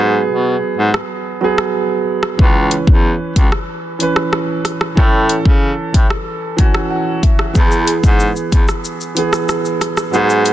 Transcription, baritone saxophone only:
0.00 0.22 G#2 loud
0.29 0.56 B2 medium
0.78 0.91 G#2 medium
2.39 2.80 C#2 loud
2.87 3.15 E2 medium
3.36 3.50 C#2 medium
4.97 5.38 A2 loud
5.45 5.73 C#3 medium
5.94 6.08 A2 medium
7.55 7.96 E2 loud
8.04 8.31 G#2 loud
8.52 8.66 E2 medium
10.13 10.52 G#2 loud

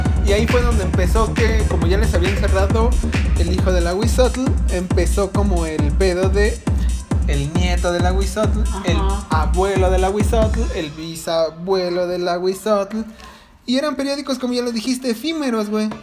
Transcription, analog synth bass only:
0.17 0.24 D#2 medium
0.28 0.35 D#2 loud
0.39 0.46 D#2 medium
0.61 0.68 D#1 medium
0.72 0.79 D#2 loud
0.83 0.90 D#2 medium
1.05 1.12 D#2 medium
1.16 1.23 D#1 loud
1.27 1.34 D#2 medium
1.49 1.56 D#2 medium
1.60 1.67 D#2 loud
1.71 1.78 D#2 medium
1.93 2.00 D#2 medium
2.04 2.11 D#2 loud
2.15 2.22 D#2 medium
2.37 2.44 D#1 medium
2.48 2.55 D#2 loud
2.59 2.66 D#2 medium
2.81 2.88 D#2 medium
2.92 2.99 D#1 loud
3.03 3.10 D#2 medium
3.25 3.32 D#2 medium
3.36 3.43 D#2 loud
3.47 3.54 D#2 medium

